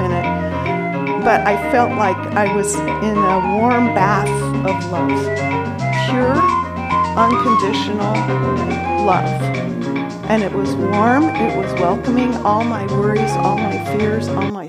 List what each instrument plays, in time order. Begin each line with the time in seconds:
Already playing: fingered electric bass F1, grand piano C4 C5 C6
0.10 flute F5, high conga, low timbale, low agogo
0.23 fingered electric bass F2, grand piano D#3 D#4 D#5, high conga, low conga, low agogo, claves
0.39 flute D#5, high conga, low conga
0.51 grand piano C3 C4 C5, low agogo
0.65 fingered electric bass A#1, grand piano F3 F4 F5, flute F5, low timbale, low agogo, claves
0.93 grand piano C#3 C#4 C#5, high conga, low agogo
1.06 grand piano G#3 G#4 G#5, high conga, low agogo, claves
1.21 flute G5, high conga, low timbale
1.34 fingered electric bass D#2, grand piano G3 G4 G5
1.48 flute F5, high conga, low agogo, claves
1.62 grand piano D#3 D#4 D#5, high conga, low agogo
1.76 fingered electric bass G#1, flute G5, high conga, low timbale
1.90 grand piano C4 C5 C6, high conga, low agogo
2.04 high conga, low agogo, claves
2.18 grand piano D#4 D#5 D#6, high conga
2.32 high conga, low timbale, low agogo
2.45 fingered electric bass D#2, grand piano G#3 G#4 G#5, high conga, low conga, low agogo, claves
2.61 high conga, low conga
2.73 grand piano D#3 D#4 D#5, high conga, low agogo
2.87 fingered electric bass D#2, grand piano C4 C5 C6, high conga, low timbale, low agogo, claves
3.02 high conga
3.15 grand piano D#3 D#4 D#5, flute C#6, high conga, low agogo
3.29 grand piano A#3 A#4 A#5, flute A#5, high conga, low agogo, claves
3.43 flute G#5, high conga, low timbale
3.56 fingered electric bass G#1, grand piano F#3 F#4 F#5, flute F#5
3.71 flute F5, low agogo, claves
3.84 grand piano D#3 D#4 D#5, low agogo
3.98 fingered electric bass C#2, low conga, low timbale
4.12 grand piano G#3 G#4 G#5, low conga, low agogo
4.26 high conga, low agogo, claves, maracas
4.40 grand piano C#4 C#5 C#6, high conga, maracas
4.54 high conga, low timbale, low agogo, maracas
4.67 fingered electric bass G#1, grand piano F3 F4 F5, high conga, low conga, low agogo, claves, maracas
4.81 high conga, low conga, maracas
4.95 grand piano C#3 C#4 C#5, high conga, low agogo, maracas
5.09 fingered electric bass G1, grand piano G#3 G#4 G#5, low timbale, low agogo, claves, maracas
5.22 flute E5, high conga, maracas
5.36 grand piano C#3 C#4 C#5, flute F5, high conga, low agogo, maracas
5.51 grand piano G3 G4 G5, flute A#4, high conga, low agogo, claves, maracas
5.65 flute C#5, high conga, low timbale, maracas
5.78 fingered electric bass C2, grand piano E3 E4 E5, flute F5, maracas
5.93 flute E5, high conga, low agogo, claves, maracas
6.06 grand piano C3 C4 C5, flute G5, high conga, low agogo, maracas
6.20 fingered electric bass F2, flute A#5, high conga, low timbale, maracas
6.34 grand piano F3 F4 F5, flute C#6, high conga, low agogo, maracas
6.48 flute C6, high conga, low agogo, claves, maracas
6.62 grand piano C4 C5 C6, flute D#5, high conga, maracas
6.76 flute G5, high conga, low timbale, low agogo, maracas
6.90 fingered electric bass F2, grand piano D#3 D#4 D#5, flute C6, high conga, low conga, low agogo, claves, maracas
7.03 flute A#5, high conga, maracas
7.17 grand piano C3 C4 C5, flute C6, low agogo, maracas
7.31 fingered electric bass G2, grand piano F3 F4 F5, flute D#6, high conga, low timbale, low agogo, claves, maracas
7.45 flute C#6, high conga, maracas
7.59 grand piano C#3 C#4 C#5, high conga, low agogo, maracas
7.72 grand piano G3 G4 G5, high conga, low agogo, claves, maracas
7.87 high conga, low timbale, maracas
8.01 fingered electric bass C2, grand piano E3 E4 E5, high timbale, maracas
8.14 high conga, high timbale, low agogo, claves, maracas
8.28 grand piano C3 C4 C5, low timbale, low agogo, maracas
8.42 fingered electric bass F2, trombone G2, flute C5, high conga, low timbale, maracas
8.56 trombone G#2, grand piano F3 F4 F5, flute C5, high conga, low timbale, low agogo, maracas
8.67 trombone C#3 D#3, flute F#5, high timbale, maracas
8.71 flute G5, high conga, claves
8.84 trombone F3, grand piano C4 C5 C6, flute G#5, high conga, high timbale
8.97 high conga, low timbale, maracas
9.12 fingered electric bass C2, grand piano D#3 D#4 D#5, trombone D#3, flute G5, high conga, low conga, high timbale, claves, maracas
9.26 high conga, low conga, high timbale, maracas
9.40 grand piano C3 C4 C5, trombone C#3, flute F5, high timbale
9.53 fingered electric bass A#1, trombone C3, grand piano F3 F4 F5, flute D#5, high conga, high timbale, low timbale, claves, maracas
9.68 trombone A#2, flute C#5, high conga, maracas
9.81 grand piano C#3 C#4 C#5, high conga, high timbale, maracas
9.95 grand piano G#3 G#4 G#5, high timbale, claves
10.09 high conga, low timbale, maracas
10.23 fingered electric bass D#2, grand piano G3 G4 G5, high timbale, maracas
10.37 high conga, high timbale, claves, maracas
10.51 grand piano C#3 C#4 C#5, high conga
10.65 fingered electric bass G#1, trombone G2, flute C5, high conga, high timbale, low timbale, maracas
10.79 trombone G#2, grand piano F3 F4 F5, flute C5, high conga, maracas
10.93 high conga, high timbale, claves, maracas
11.06 trombone D#3, grand piano C4 C5 C6, flute G5, high timbale
11.21 trombone D#3, flute G5, high conga, low timbale, maracas
11.34 fingered electric bass D#2, grand piano D#3 D#4 D#5, trombone F3, flute G#5, high conga, low conga, high timbale, claves, maracas
11.48 trombone C3, flute F5, high conga, high timbale, maracas
11.62 grand piano C3 C4 C5, trombone C3, flute D#5, high conga, high timbale
11.76 fingered electric bass D#2, grand piano F3 F4 F5, high conga, high timbale, low timbale, claves, maracas
11.90 trombone A#2, flute C#5, high conga, maracas
12.04 grand piano C#3 C#4 C#5, high conga, high timbale, maracas
12.18 grand piano A#3 A#4 A#5, high timbale, claves
12.32 high conga, low timbale, maracas
12.46 fingered electric bass G#1, grand piano D#3 D#4 D#5, high timbale, maracas
12.60 high conga, high timbale, claves, maracas
12.74 grand piano C3 C4 C5, high conga
12.88 fingered electric bass C#2, trombone G#2, flute C5, high conga, high timbale, low timbale, maracas
13.02 trombone G#2, grand piano G#3 G#4 G#5, flute C5, high conga, maracas
13.15 trombone D#3, flute G5, high conga, high timbale, claves, maracas
13.29 trombone F3, grand piano C#4 C#5 C#6, flute G#5, high conga, high timbale
13.43 high conga, low timbale, maracas
13.57 fingered electric bass G#1, trombone D#3, grand piano F3 F4 F5, flute G5, high conga, low conga, high timbale, claves, maracas
13.71 high conga, high timbale, maracas
13.84 trombone C#3, grand piano C#3 C#4 C#5, flute F5, high conga, high timbale, maracas
13.98 fingered electric bass G1, trombone A#2, grand piano G#3 G#4 G#5, flute D#5, high conga, high timbale, low timbale, claves, maracas
14.12 trombone A#2, flute C#5, high conga, maracas
14.27 grand piano C#3 C#4 C#5, high conga, high timbale, maracas
14.41 grand piano G3 G4 G5, high conga, high timbale, claves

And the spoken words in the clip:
in it. But I felt like I was in a warm bath of love. Pure, unconditional love. And it was warm, it was welcoming. All my worries, all my fears, all my